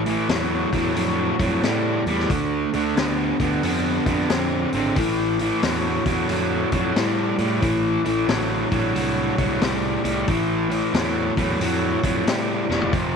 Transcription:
0.00 0.16 A1 medium
0.06 0.27 A2 medium
0.06 0.27 E3 medium
0.06 open hi-hat medium
0.29 0.64 E2 medium
0.29 0.68 A2 medium
0.29 0.68 F#3 medium
0.29 snare loud
0.29 open hi-hat medium
0.72 0.92 E2 medium
0.72 0.94 A2 medium
0.72 0.94 F#3 medium
0.72 kick medium
0.72 open hi-hat medium
0.95 1.31 F2 medium
0.95 1.34 A2 medium
0.95 1.35 F#3 medium
0.95 open hi-hat medium
1.39 1.58 F2 medium
1.39 1.60 A2 medium
1.39 1.61 F#3 medium
1.39 kick medium
1.39 open hi-hat medium
1.63 1.98 A2 medium
1.63 2.02 A2 medium
1.63 2.02 G3 medium
1.63 snare medium
1.63 open hi-hat medium
2.06 2.25 E2 medium
2.06 2.28 A2 medium
2.06 2.28 G3 medium
2.06 open hi-hat soft
2.19 snare soft
2.30 2.65 D2 medium
2.30 2.69 D3 medium
2.30 2.69 A3 medium
2.30 kick loud
2.30 open hi-hat medium
2.73 2.92 D2 medium
2.73 2.94 D3 medium
2.73 2.95 A3 medium
2.73 open hi-hat soft
2.97 3.32 D2 medium
2.97 3.35 D3 medium
2.97 3.36 B3 medium
2.97 snare loud
2.97 open hi-hat medium
3.40 3.59 D2 medium
3.40 3.61 D3 medium
3.40 3.61 B3 medium
3.40 kick medium
3.40 open hi-hat medium
3.63 3.98 F2 medium
3.63 4.02 D3 medium
3.63 4.02 B3 medium
3.63 open hi-hat medium
4.06 4.25 F2 medium
4.06 4.28 D3 medium
4.06 4.28 B3 medium
4.06 kick medium
4.06 open hi-hat medium
4.30 4.64 F2 medium
4.30 4.68 D3 medium
4.30 4.69 C4 medium
4.30 snare loud
4.30 open hi-hat medium
4.73 4.92 G#1 medium
4.73 4.95 D3 medium
4.73 4.95 C4 medium
4.73 open hi-hat medium
4.96 5.50 A1 medium
4.96 5.35 A2 medium
4.96 5.36 E3 medium
4.96 kick loud
4.96 open hi-hat medium
5.39 5.61 A2 medium
5.39 5.61 E3 medium
5.39 open hi-hat medium
5.63 5.98 E2 medium
5.63 6.02 A2 medium
5.63 6.02 F#3 medium
5.63 snare loud
5.63 open hi-hat medium
6.06 6.25 E2 medium
6.06 6.27 A2 medium
6.06 6.27 F#3 medium
6.06 kick medium
6.06 open hi-hat medium
6.29 6.64 F2 medium
6.29 6.68 A2 medium
6.29 6.68 F#3 medium
6.29 open hi-hat medium
6.72 6.91 F2 medium
6.72 6.93 A2 medium
6.72 6.94 F#3 medium
6.72 kick medium
6.72 open hi-hat medium
6.96 7.31 A2 medium
6.96 7.35 A2 medium
6.96 7.35 G3 medium
6.96 snare loud
6.96 open hi-hat medium
7.38 7.58 A2 medium
7.38 7.60 A2 medium
7.38 7.60 G3 medium
7.38 open hi-hat medium
7.62 7.97 A1 loud
7.62 8.01 A2 medium
7.62 8.01 E3 loud
7.62 kick loud
7.62 open hi-hat medium
8.05 8.24 A1 medium
8.05 8.26 A2 medium
8.05 8.26 E3 medium
8.05 open hi-hat soft
8.28 8.63 A1 medium
8.28 8.67 A2 medium
8.28 8.67 F#3 loud
8.28 snare loud
8.28 open hi-hat medium
8.71 8.91 A1 medium
8.71 8.92 A2 medium
8.71 8.93 F#3 medium
8.71 kick medium
8.71 open hi-hat medium
8.95 9.30 C2 medium
8.95 9.33 A2 medium
8.95 9.34 F#3 loud
8.95 open hi-hat medium
9.38 9.57 C2 medium
9.38 9.59 A2 medium
9.38 9.59 F#3 medium
9.38 kick medium
9.38 open hi-hat soft
9.61 9.96 C2 medium
9.61 10.00 A2 medium
9.61 10.00 G3 loud
9.61 snare loud
9.61 open hi-hat medium
10.04 10.23 C2 medium
10.04 10.25 A2 medium
10.04 10.25 G3 medium
10.04 open hi-hat medium
10.28 10.81 A1 medium
10.28 10.66 A2 medium
10.28 10.67 E3 loud
10.28 kick loud
10.28 open hi-hat medium
10.70 10.91 A2 medium
10.70 10.92 E3 medium
10.70 open hi-hat medium
10.93 11.29 E2 medium
10.93 11.32 A2 medium
10.93 11.33 F#3 medium
10.93 snare loud
10.93 open hi-hat medium
11.37 11.56 E2 medium
11.37 11.58 A2 medium
11.37 11.58 F#3 medium
11.37 kick medium
11.37 open hi-hat medium
11.60 11.95 F2 medium
11.60 11.99 A2 medium
11.60 11.99 F#3 medium
11.60 open hi-hat medium
12.03 12.22 F2 medium
12.03 12.24 A2 medium
12.03 12.24 F#3 medium
12.03 kick medium
12.03 open hi-hat medium
12.26 12.61 A2 medium
12.26 12.65 A2 medium
12.26 12.65 G3 medium
12.26 snare loud
12.26 open hi-hat medium
12.69 12.88 E1 medium
12.69 12.90 A2 medium
12.69 12.91 G3 medium
12.69 snare medium
12.82 floor tom medium
12.92 13.15 F1 medium
12.92 13.15 F2 medium
12.92 13.15 C3 medium
12.92 kick loud
12.92 open hi-hat medium

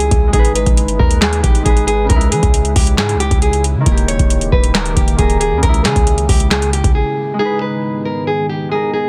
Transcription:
0.00 0.32 C#3 medium
0.00 0.38 C#3 medium
0.00 0.26 G#3 medium
0.00 3.82 G#3 medium
0.00 0.32 E4 medium
0.00 0.39 E4 medium
0.00 0.31 G#4 medium
0.00 closed hi-hat medium
0.11 0.32 C#2 loud
0.11 kick loud
0.11 closed hi-hat medium
0.28 1.61 G#3 medium
0.33 0.65 G#1 loud
0.33 2.08 D#4 medium
0.33 1.65 D#4 medium
0.33 0.54 G#4 loud
0.33 2.08 B4 medium
0.33 kick loud
0.33 closed hi-hat medium
0.39 1.68 B4 medium
0.45 closed hi-hat medium
0.55 0.97 B4 medium
0.55 closed hi-hat medium
0.66 0.90 G#1 loud
0.66 kick loud
0.66 closed hi-hat medium
0.77 closed hi-hat medium
0.88 0.99 G1 loud
0.88 closed hi-hat medium
0.99 1.42 D#2 loud
0.99 1.20 A#4 medium
0.99 kick loud
1.11 closed hi-hat medium
1.21 1.42 G#4 medium
1.21 snare loud
1.21 clap medium
1.21 closed hi-hat medium
1.33 closed hi-hat medium
1.43 1.65 G#1 loud
1.43 1.64 G4 medium
1.43 kick loud
1.43 closed hi-hat medium
1.55 closed hi-hat medium
1.62 2.08 G#1 loud
1.62 2.09 G#3 medium
1.62 2.10 D#4 medium
1.62 1.86 G#4 medium
1.62 kick loud
1.62 closed hi-hat medium
1.68 2.11 B4 medium
1.77 closed hi-hat medium
1.87 2.08 G#4 medium
1.87 closed hi-hat medium
2.04 3.91 C#3 medium
2.09 2.33 C#2 loud
2.09 3.84 C#3 medium
2.09 3.91 G#3 medium
2.09 3.84 E4 medium
2.09 2.30 A#4 loud
2.09 kick loud
2.09 closed hi-hat medium
2.16 4.77 E4 medium
2.21 closed hi-hat medium
2.32 2.42 E3 loud
2.32 2.73 G#4 medium
2.32 closed hi-hat medium
2.43 2.75 C#2 loud
2.43 kick loud
2.43 closed hi-hat medium
2.54 closed hi-hat medium
2.65 closed hi-hat medium
2.76 3.00 C#2 loud
2.76 2.97 G4 medium
2.76 kick loud
2.76 open hi-hat medium
2.87 closed hi-hat medium
2.98 3.16 G#2 loud
2.98 3.19 G#4 medium
2.98 snare loud
2.98 clap medium
2.98 closed hi-hat medium
3.09 closed hi-hat medium
3.15 3.30 C#2 loud
3.20 3.41 G4 loud
3.20 closed hi-hat medium
3.31 3.77 C#2 loud
3.31 kick medium
3.31 closed hi-hat medium
3.42 3.63 G#4 medium
3.42 closed hi-hat medium
3.53 closed hi-hat medium
3.64 closed hi-hat medium
3.75 3.86 C#3 loud
3.80 5.15 D#3 medium
3.86 4.18 D#1 loud
3.86 5.61 D#3 medium
3.86 5.19 A#3 medium
3.86 5.61 A#3 medium
3.86 5.61 G4 medium
3.86 4.07 A#4 loud
3.86 kick loud
3.86 closed hi-hat medium
3.92 5.69 G4 medium
3.98 closed hi-hat medium
4.08 4.50 C#5 medium
4.08 closed hi-hat medium
4.19 4.51 D#1 loud
4.19 kick loud
4.19 closed hi-hat medium
4.30 closed hi-hat medium
4.41 closed hi-hat medium
4.52 4.95 D#1 loud
4.52 4.73 B4 medium
4.52 kick loud
4.64 closed hi-hat medium
4.74 4.95 A#4 medium
4.74 snare loud
4.74 clap medium
4.74 closed hi-hat medium
4.86 closed hi-hat medium
4.96 5.18 D#1 loud
4.96 5.17 G4 medium
4.96 kick loud
4.96 closed hi-hat medium
5.08 closed hi-hat medium
5.16 5.53 D#1 loud
5.16 5.68 D#3 medium
5.16 5.63 A#3 soft
5.16 5.39 G#4 medium
5.16 kick loud
5.16 closed hi-hat medium
5.22 5.64 A#4 medium
5.30 closed hi-hat medium
5.40 5.61 G#4 medium
5.40 closed hi-hat medium
5.52 5.62 D#2 loud
5.57 7.44 C#3 medium
5.63 5.86 C#2 loud
5.63 7.37 C#3 medium
5.63 7.37 G#3 medium
5.63 7.33 G#3 medium
5.63 7.37 E4 medium
5.63 5.83 A#4 loud
5.63 kick loud
5.63 closed hi-hat medium
5.69 7.45 E4 medium
5.74 closed hi-hat medium
5.85 5.95 C#3 loud
5.85 6.26 G#4 medium
5.85 snare medium
5.85 clap medium
5.85 closed hi-hat medium
5.96 6.28 C#2 loud
5.96 kick loud
5.96 closed hi-hat medium
6.07 closed hi-hat medium
6.18 closed hi-hat medium
6.29 6.82 C#2 loud
6.29 6.50 G4 medium
6.29 kick loud
6.29 open hi-hat medium
6.40 closed hi-hat medium
6.51 6.71 G#4 medium
6.51 snare loud
6.51 clap medium
6.51 closed hi-hat medium
6.62 closed hi-hat medium
6.73 6.94 G4 medium
6.73 closed hi-hat medium
6.84 6.95 C#2 loud
6.84 kick medium
6.84 closed hi-hat medium
6.95 7.37 G#4 medium
7.34 8.68 G#3 medium
7.39 9.09 G#2 medium
7.39 9.09 D#3 medium
7.39 9.09 B3 medium
7.39 8.71 D#4 medium
7.39 7.60 G#4 loud
7.45 8.81 B4 medium
7.61 8.03 B4 medium
8.05 8.26 A#4 medium
8.27 8.48 G#4 medium
8.49 8.70 G4 medium
8.69 9.09 G#3 medium
8.69 9.09 D#4 soft
8.69 8.92 G#4 medium
8.75 9.09 A#4 medium
8.94 9.09 G#4 medium

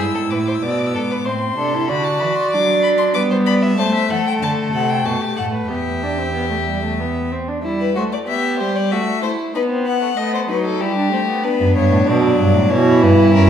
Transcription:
0.00 0.32 G#2 medium
0.00 0.64 E4 medium
0.00 0.32 E6 medium
0.14 0.21 A4 medium
0.30 0.62 A2 medium
0.30 0.37 B4 medium
0.30 0.41 D6 soft
0.39 0.47 E6 medium
0.46 0.53 C5 medium
0.46 0.56 D6 soft
0.54 0.64 E6 medium
0.62 0.96 B2 medium
0.62 1.28 B3 medium
0.62 0.94 D5 medium
0.62 0.72 D6 medium
0.70 0.79 E6 medium
0.78 0.88 D6 medium
0.87 0.96 E6 medium
0.94 1.27 G#2 medium
0.94 1.01 A4 medium
0.94 1.26 D6 medium
1.10 1.17 B4 medium
1.25 1.56 A2 medium
1.25 1.58 C4 medium
1.25 1.33 C5 medium
1.25 1.87 C6 medium
1.57 1.90 C3 medium
1.57 1.75 D4 medium
1.57 1.90 A4 medium
1.74 1.89 E4 medium
1.88 2.20 D3 medium
1.88 2.55 F#4 medium
1.88 3.14 D5 medium
1.88 2.06 B5 medium
2.04 2.21 A5 medium
2.20 2.28 E3 medium
2.20 2.37 B5 medium
2.35 2.50 C6 medium
2.51 3.16 F#3 medium
2.51 3.16 D4 medium
2.51 2.83 D6 medium
2.83 2.90 B5 medium
2.98 3.05 C6 medium
3.14 3.78 G3 medium
3.14 3.78 B3 medium
3.14 3.21 B4 medium
3.14 3.22 D6 medium
3.30 3.37 C5 medium
3.46 3.64 D5 medium
3.46 3.54 B5 medium
3.63 3.81 E5 medium
3.78 3.86 A3 medium
3.78 5.72 A3 medium
3.78 4.11 C5 medium
3.78 3.94 A5 medium
3.94 4.12 E5 medium
4.10 4.18 E3 medium
4.10 5.07 A4 medium
4.10 4.26 F#5 medium
4.27 4.33 G5 medium
4.42 4.72 D3 medium
4.42 4.50 A5 medium
4.73 5.05 C3 medium
4.73 4.91 F#5 medium
4.90 5.07 G5 medium
5.05 5.13 B2 medium
5.05 5.23 F#4 medium
5.05 5.36 A5 medium
5.21 5.38 G4 medium
5.37 5.69 A2 medium
5.37 5.52 A4 medium
5.37 5.45 F#5 medium
5.52 5.69 B4 medium
5.68 7.28 E2 medium
5.68 6.04 B3 medium
5.68 7.31 G4 medium
5.68 7.29 E5 medium
6.03 6.20 D4 medium
6.18 6.33 C4 medium
6.34 6.50 B3 medium
6.51 6.57 A3 medium
6.68 6.83 G3 medium
6.83 7.02 A3 medium
7.00 7.33 B3 medium
7.32 7.50 C4 medium
7.48 7.63 D4 medium
7.63 7.94 G3 medium
7.63 7.93 E4 medium
7.80 7.95 B4 medium
7.95 8.27 A3 medium
7.95 8.03 F#4 medium
7.95 8.03 C5 medium
8.12 8.19 D5 medium
8.27 8.62 B3 medium
8.27 8.93 G4 medium
8.27 8.59 E5 medium
8.60 8.94 G3 medium
8.60 8.77 C5 medium
8.75 8.93 D5 medium
8.91 9.23 A3 medium
8.91 9.22 F#4 medium
8.91 9.22 E5 medium
9.22 9.31 A3 medium
9.22 9.54 E4 medium
9.22 9.30 C5 medium
9.55 10.17 B3 medium
9.55 9.61 D#4 medium
9.55 9.63 B4 medium
9.70 9.87 C4 medium
9.86 10.01 B3 medium
9.86 10.19 F#5 medium
10.01 10.08 A3 medium
10.17 10.49 A3 medium
10.17 10.50 B3 medium
10.17 10.33 D#5 medium
10.34 10.40 C5 medium
10.48 10.82 F#3 medium
10.48 10.83 D#4 medium
10.48 10.65 B4 medium
10.65 10.82 A4 medium
10.81 11.12 G3 medium
10.81 10.96 E4 medium
10.81 11.45 G4 medium
10.97 11.12 D4 medium
11.12 11.46 A3 medium
11.12 11.19 C4 medium
11.28 11.45 B3 medium
11.43 12.10 B3 medium
11.43 12.72 D4 medium
11.43 11.76 B4 medium
11.60 11.67 F#2 medium
11.76 11.91 G2 medium
11.76 12.08 C#5 medium
11.92 11.98 A2 medium
12.06 12.39 B2 medium
12.06 12.73 F#3 medium
12.06 12.71 D5 medium
12.39 12.56 G2 medium
12.55 12.70 A2 medium
12.70 13.04 B2 loud
12.70 13.33 E3 medium
12.70 13.49 E4 medium
12.70 13.03 C#5 medium
13.02 13.36 G2 medium
13.02 13.33 B4 medium
13.34 13.49 F#2 loud
13.34 13.49 C#4 medium
13.34 13.49 A#4 medium

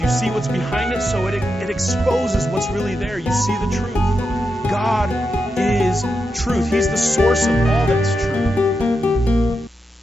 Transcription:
0.00 0.38 B2 medium
0.00 3.22 C#3 medium
0.00 3.23 B3 medium
0.00 0.16 B3 medium
0.00 3.23 E4 medium
0.04 0.25 F#5 medium
0.25 0.39 G#4 medium
0.25 0.72 E5 medium
0.25 0.30 F#5 medium
0.38 0.68 C#3 medium
0.49 0.62 B3 medium
0.72 1.02 C#2 medium
0.72 0.85 G#4 medium
0.72 0.96 F#5 loud
0.95 1.21 B3 medium
0.95 1.19 E5 medium
1.06 1.37 G#1 medium
1.17 1.43 D#5 medium
1.42 1.62 F#2 medium
1.42 1.67 G#4 medium
1.42 1.87 C#5 medium
1.76 1.96 F#2 medium
1.88 2.01 B3 medium
1.88 2.76 E5 medium
1.99 2.29 E2 medium
2.11 2.24 G#4 medium
2.34 2.64 C#3 medium
2.34 2.47 B3 medium
2.57 2.70 G#4 medium
2.69 2.99 G#1 medium
2.80 3.05 B3 medium
3.03 3.13 C#3 medium
3.26 3.46 G#1 medium
3.26 6.47 B2 medium
3.26 6.47 G#3 medium
3.26 3.39 B3 medium
3.26 6.46 F#4 medium
3.26 3.69 B5 loud
3.49 3.62 G#4 medium
3.61 3.81 F#1 medium
3.72 3.85 B3 medium
3.95 4.16 F#1 medium
3.95 4.08 G#4 medium
3.95 4.18 A5 medium
4.18 4.44 B3 medium
4.18 4.25 B5 medium
4.24 4.62 A5 loud
4.30 4.50 F#1 medium
4.65 4.95 G#2 medium
4.65 4.90 G#4 medium
4.65 5.12 G#5 medium
4.99 5.29 D#2 medium
5.10 5.23 B3 medium
5.10 5.47 F#5 medium
5.33 5.64 D#2 medium
5.33 5.46 G#4 medium
5.45 5.58 E5 medium
5.56 5.70 B3 medium
5.56 6.01 F#5 medium
5.68 6.03 G#1 medium
5.80 5.93 G#4 medium
6.01 6.23 F#1 medium
6.01 6.29 B3 medium
6.01 6.24 G#5 medium
6.01 6.06 B5 medium
6.25 9.22 G5 medium
6.38 6.48 C#2 medium
6.48 6.86 D#2 medium
6.48 9.67 D#3 medium
6.48 6.62 A#3 medium
6.48 9.67 D4 medium
6.48 9.67 G4 medium
6.71 6.85 G4 medium
6.71 7.08 D5 medium
6.85 7.15 D#3 medium
6.95 7.08 A#3 medium
7.06 7.18 C5 medium
7.18 7.49 D#2 medium
7.18 7.31 G4 medium
7.18 7.62 D5 medium
7.41 7.67 A#3 medium
7.54 7.84 A#1 medium
7.65 7.87 D#5 medium
7.87 8.08 G2 medium
7.87 8.13 G4 medium
7.87 8.76 D5 medium
8.22 8.42 G2 medium
8.34 8.47 A#3 medium
8.45 8.75 G2 medium
8.57 8.70 G4 medium
8.80 9.10 D#3 loud
8.80 8.93 A#3 medium
9.03 9.16 G4 medium
9.15 9.45 A#1 medium
9.27 9.52 A#3 medium
9.49 9.60 D#3 medium

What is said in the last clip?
You see what's behind it, so it, it exposes what's really there. You see the truth. God is truth. He's the source of all that's true.